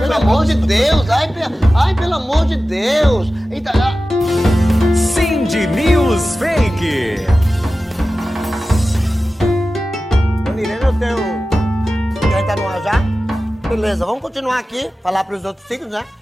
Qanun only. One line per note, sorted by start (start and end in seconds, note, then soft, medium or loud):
0.00 2.65 D4 medium
0.00 0.89 A4 medium
3.76 4.45 G4 medium
4.10 4.27 F4 medium
4.28 4.80 F4 medium
4.37 5.54 A4 medium
4.46 5.71 G4 medium
4.81 5.22 F4 medium
5.16 5.45 E4 medium
5.45 5.93 E4 medium
5.52 7.02 D4 medium
5.87 7.22 F4 medium
6.57 8.30 A4 medium
9.41 10.76 F4 medium
9.75 11.01 G4 medium
9.93 10.18 A4 medium
10.12 10.70 A#4 medium
10.64 11.09 A4 medium
11.10 11.51 A4 medium
11.17 12.43 G4 medium
11.52 11.93 A4 medium
11.87 12.57 A#4 medium
12.16 13.14 D5 medium
12.22 13.28 C5 loud
12.57 12.99 A#4 medium
12.93 14.03 A4 medium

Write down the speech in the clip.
Pelo foi a amor de. Deus! Ai, pe- ai, pelo amor de Deus! Eita, ah, Cindy News Fake. Dona Irene, eu tenho o que a gente tá no ar já? Beleza, vamos continuar aqui, falar para os outros signos, né?